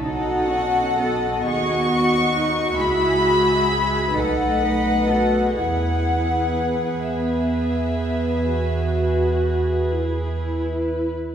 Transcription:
<<
  \new Staff \with { instrumentName = "Violin section" } { \time 12/8 \key e \major \tempo 4. = 41 fis''4. cis'''4. b''4. fis''4. | fis''4. e''2. r4. | }
  \new Staff \with { instrumentName = "Violin section" } { \time 12/8 \key e \major << { dis''2. e''4. dis''4. | b'1. | } \\ { a'4. fis'4. gis'4. b'4. | b'1. | } >> }
  \new Staff \with { instrumentName = "Cello section" } { \time 12/8 \key e \major dis'8 fis'8 a'8 gis'8 fis'8 dis'8 e'8 fis'8 gis'8 a'8 b'8 a'8 | gis'1~ gis'4~ gis'16 r8. | }
  \new Staff \with { instrumentName = "Viola section" } { \time 12/8 \key e \major << { fis'4. fis'2. dis'8 dis'8 fis'8 | e'4. b4. fis'4. e'4. | } \\ { dis'8 cis'8 b2 gis4. a4. | b4. r1 r8 | } >> }
  \new Staff \with { instrumentName = "Double bass section" } { \clef bass \time 12/8 \key e \major b,,4. dis,4. cis,4. b,,4. | e,1. | }
>>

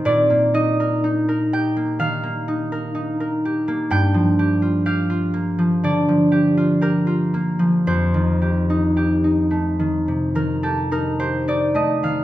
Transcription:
\new Staff \with { instrumentName = "Harp" } { \time 4/4 \key f \mixolydian \tempo 4 = 61 << { <bes' d''>8 ees''4 g''8 f''2 | g''4 f''4 d''4 bes'4 | c''2~ c''16 bes'16 a'16 bes'16 c''16 d''16 ees''16 f''16 | } \\ { <bes, ees' g'>16 bes16 ees'16 bes'16 ees'16 bes'16 g'16 bes16 ees16 bes16 ees'16 bes'16 ees'16 bes'16 g'16 bes16 | g,16 f16 g'16 f'16 g'16 f'16 bes16 f16 d16 f16 g'16 f'16 g'16 f'16 bes16 f16 | f,16 ees16 g'16 ees'16 g'16 ees'16 a16 ees16 c16 ees16 g'16 ees'16 g'16 ees'16 a16 ees16 | } >> }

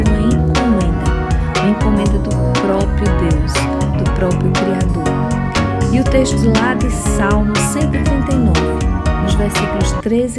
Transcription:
<<
  \new Staff \with { instrumentName = "Synth keys" } { \time 4/4 \key dis \minor \tempo 4 = 120 << { r4. eis''8 fis''8 gis''8 fis''8 b''8 | r1 | r1 | r1 |
r1 | } \\ { <ais dis' fis' ais' dis''>8 r8 <ais dis' fis' ais' cis''>8 r8 <ais dis' fis' ais' fis''>8 r8 <ais dis' fis' ais' dis''>8 <cis' dis' fis' b' cis''>8~ | <cis' dis' fis' b' cis''>8 r8 <cis' dis' fis' b' cis''>8 r8 <cis' dis' fis' b' cis''>8 r8 <cis' dis' fis' b' cis''>8 r8 | <ais cis' fis' ais' cis''>8 r8 <ais cis' fis' ais' cis''>8 r8 <ais cis' fis' ais' dis''>8 r8 <ais cis' fis' ais' cis''>8 r8 | <gis cis' eis' gis' cis''>8 r8 <gis cis' eis' gis' cis''>8 r8 <gis cis' eis' gis' cis''>8 r8 <gis cis' eis' gis' cis''>8 r8 |
<ais dis' fis' ais' dis''>8 r8 <ais dis' fis' ais' dis''>8 r8 <ais dis' fis' ais' dis''>8 r8 <ais dis' fis' ais' dis''>8 <cis' dis' fis' b' cis''>8 | } >> }
  \new Staff \with { instrumentName = "Analog synth pad" } { \time 4/4 \key dis \minor << { <ais fis'>2.~ <ais fis'>8 <b dis'>8~ | <b dis'>1 | <ais fis'>1 | <gis eis'>1 |
<ais fis'>2.~ <ais fis'>8 <b dis'>8 | } \\ { dis2.~ dis8 cis8~ | cis1~ | cis1~ | cis1 |
dis2.~ dis8 cis8 | } >> }
  \new Staff \with { instrumentName = "Slap bass" } { \clef bass \time 4/4 \key dis \minor dis,8 dis,8. r16 fis,8 dis,8 dis,8 dis16 r16 b,,16 ais,,16 | b,,8 b,,8. r16 cis,8 b,,8 b,,8 b,16 r16 cis,16 eis,,16 | fis,,8 fis,,8. r16 gis,,8 fis,,8 fis,,8 dis,16 r16 bis,,8 | cis,8 cis,8. r16 dis,8 cis,8 cis,8 cis16 r16 cis,16 d,16 |
dis,8 dis,8. r16 fis,8 dis,8 dis,8 dis16 r16 b,,16 ais,,16 | }
  \new DrumStaff \with { instrumentName = "Drums" } \drummode { \time 4/4 <hh bd>8 hh8 <hc hh sn>8 <hh bd>8 <hh bd>8 <hh bd>8 <hc hh sn>8 <hh bd>8 | <hh bd>8 hh8 <hc hh sn>8 <hh bd>8 <hh bd>8 <hh bd>8 <hc hh sn>8 hh8 | <hh bd>8 hh8 <hc hh sn>8 <hh bd>8 hh8 hh8 <hc hh sn>8 hho8 | <hh bd>8 hh8 <hc hh sn>8 <hh bd>8 <hh bd>8 <hh bd>8 <hc hh sn>8 hh8 |
<hh bd>8 hh8 <hc hh sn>8 <hh bd>8 <hh bd>8 <hh bd>8 <hc hh sn>8 <hh bd>8 | }
>>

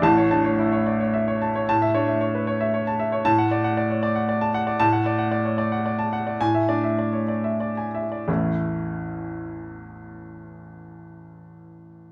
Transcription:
<<
  \new Staff \with { instrumentName = "Grand piano" } { \time 6/8 \key a \major \tempo 4. = 73 << { a''8 r2 r8 | a''8 r2 r8 | a''8 r2 r8 | a''8 r2 r8 |
gis''8 r2 r8 | <a,, e, e a cis' e'>2.~ | <a,, e, e a cis' e'>2. | } \\ { r16 cis''16 a''16 cis''16 e'16 cis''16 d''16 cis''16 e''16 cis''16 a''16 cis''16 | r16 e''16 cis''16 e''16 cis''16 b'16 cis''16 e''16 cis''16 a''16 e''16 cis''16 | r16 fis''16 d''16 fis''16 d''16 cis''16 d''16 fis''16 d''16 a''16 fis''16 d''16 | r16 fis''16 d''16 fis''16 d''16 cis''16 d''16 fis''16 d''16 a''16 fis''16 d''16 |
r16 e''16 d''16 e''16 d''16 cis''16 d''16 e''16 d''16 gis''16 e''16 d''16 | r2. | r2. | } >> }
  \new Staff \with { instrumentName = "Grand piano" } { \clef bass \time 6/8 \key a \major <a,, a,>8 d'16 r2 r16 | a,8 d'16 r2 r16 | a,2. | a,2. |
a,8 d'16 r2 r16 | r2. | r2. | }
>>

